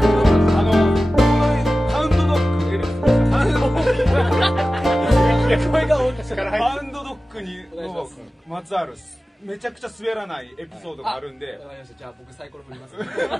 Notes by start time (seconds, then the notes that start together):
Already playing: A#1 A3 C4 D4 G#4 A4 A#4 C5 C#5 D5 D#5
0.02 A3 D#4 G4 G#4, kick, snare
0.24 F1 F3 G3 A3 D#4 G4, kick, snare
0.48 cross-stick, snare
0.72 A3 D#4 G4, snare
0.95 kick, snare
1.14 A#1 A#3 D4 A4 C5, kick
1.18 C5 A5, cross-stick, snare, crash
1.42 snare
1.65 D4 A4 C5, snare
1.88 kick, snare
2.11 F2 F3, kick, cross-stick, snare
2.34 D4 A4 C5, snare
2.59 snare
2.82 kick, cross-stick, snare
3.03 A#1 A#3 D4, kick
3.07 C5 D5, snare
3.31 snare
3.54 D4 A4 C5, cross-stick, snare
3.81 kick, snare
4.06 F2 F3, kick, snare
4.31 D4 A4 C5 A5, cross-stick, snare
4.58 G5, snare
4.84 D4 A4 C5 F5, kick, snare
5.04 A#3 D4
5.11 A#1 D4 C5, kick, crash
5.16 A4 A5
5.23 C5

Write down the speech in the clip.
始まってました。あのこのハウンドドッグエルビス・プレスのハウンドすげえ声が大きい。ハウンドドッグにまつわるめちゃくちゃ滑らないエピソードがあるんで。わかりました。じゃあ僕サイコロ振ります。